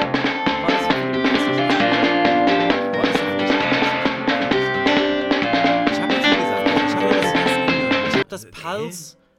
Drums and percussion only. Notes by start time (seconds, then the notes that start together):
0.02 kick
0.14 snare
0.24 snare
0.46 kick, snare
0.68 snare
0.90 kick, snare
1.25 snare
1.34 kick, snare
1.70 snare
1.80 kick
1.92 snare
2.03 snare
2.25 kick, snare
2.47 snare
2.59 snare
2.70 kick, snare
3.04 snare
3.15 kick, snare
3.50 snare
3.60 kick, crash
3.72 snare
3.82 snare
4.05 kick, snare
4.28 snare
4.40 snare
4.51 kick, snare
4.86 snare
4.97 kick, snare
5.31 snare
5.42 kick
5.53 snare
5.64 snare
5.87 kick, snare
6.10 snare
6.32 kick, snare
6.66 snare
6.76 kick, snare
7.11 snare
7.22 kick
7.35 snare
7.46 snare
7.68 kick, snare
7.91 snare
8.04 snare
8.14 kick, snare